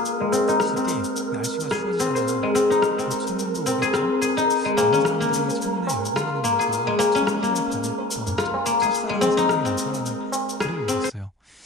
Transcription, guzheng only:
X:1
M:4/4
L:1/16
Q:"Swing 16ths" 1/4=108
K:Abmix
V:1 name="Guzheng"
z A, C E2 C4 z3 A2 C c | z A, C E2 C4 z C A C z A E | z A, B, D2 B,4 z3 F2 B, A | z A, B, D2 B,4 z3 F2 B, A |
z A, C E2 C4 z3 A2 C c |]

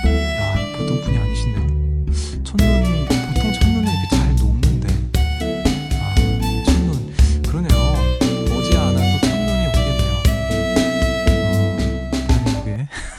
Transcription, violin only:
X:1
M:5/4
L:1/8
Q:1/4=118
K:Dmix
V:1 name="Violin"
e2 d2 B2 z4 | e d f f2 a z4 | f e f f2 a z4 | d c d d2 f e2 d2 |
e8 z2 |]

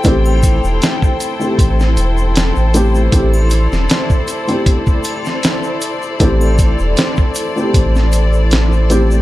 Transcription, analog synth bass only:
X:1
M:4/4
L:1/16
Q:"Swing 16ths" 1/4=78
K:Am
V:1 name="Analog synth bass" clef=bass
A,,,3 E,,, z4 A,,,2 E,,,3 A,,,3 | A,,,3 E,,, z12 | A,,,3 E,,, z4 A,,,8 |]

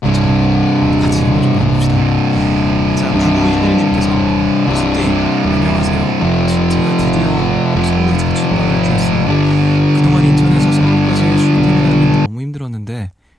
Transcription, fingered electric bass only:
X:1
M:4/4
L:1/8
Q:1/4=78
K:Cm
V:1 name="Fingered electric bass" clef=bass
C,,,2 E,,,2 C,,,2 E,,,2 | C,,,2 E,,,2 C,,,2 E,,,2 | F,,,2 A,,,2 F,,,2 A,,,2 | G,,,2 =B,,,2 G,,,2 B,,,2 |]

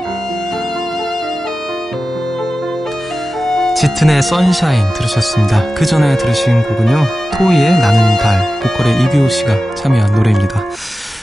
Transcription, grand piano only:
X:1
M:4/4
L:1/16
Q:1/4=68
K:Fphr
V:1 name="Grand piano"
C,, F, =A F A E A F C, F, A F A E A F | D,, F, B F d F d F D,, F, B F d F d F | B,,, F, B F d F d F F,, F, B F d F d F |]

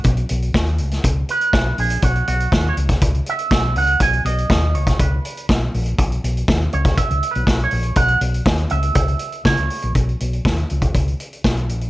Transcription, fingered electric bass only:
X:1
M:4/4
L:1/16
Q:1/4=121
K:B
V:1 name="Fingered electric bass" clef=bass
B,,,2 B,,,2 D,,2 C,,2 C,,2 z2 B,,,2 A,,,2 | B,,,2 B,,,2 D,,2 C,,2 C,,2 z2 B,,,2 C,,2 | B,,,2 B,,,2 D,,2 C,,2 C,,2 z2 B,,,2 A,,,2 | B,,,2 B,,,2 D,,2 C,,2 z C,, z B,,, B,,,2 A,,,2 |
B,,,2 B,,,2 D,,2 C,,2 C,,2 z2 C, C,, z A,,, | B,,,2 B,,,2 D,,2 C,,2 C,,2 z2 B,,,2 A,,,2 |]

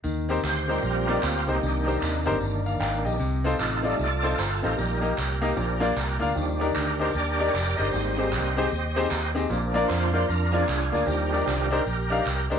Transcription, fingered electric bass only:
X:1
M:4/4
L:1/8
Q:"Swing" 1/4=152
K:Eb
V:1 name="Fingered electric bass" clef=bass
E,,2 D,,2 B,,,2 D,, C,, | C,,2 E,, A,,, G,,,2 A,,, B,,, | C,,2 =A,,,2 C,,2 G,,, A,,, | B,,,2 C,,2 B,,,2 C,, D,, |
E,,2 D,,2 E,,2 F,,, G,,, | A,,,2 C,,2 E,,2 E,,2 | B,,,2 F,,2 F,,2 C,, D,, | E,,2 C,,2 B,,,2 C,, D,, |]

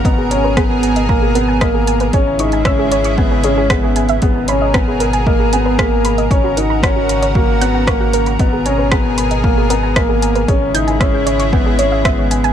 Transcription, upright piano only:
X:1
M:4/4
L:1/8
Q:1/4=115
K:G#m
V:1 name="Upright piano"
B, C B,2 A, B, A,2 | C D C2 B, C B,2 | B, C B,2 A, B, A,2 | C D C2 A, B, A,2 |
B, C B,2 A, B, A,2 | C D C2 B, C B,2 |]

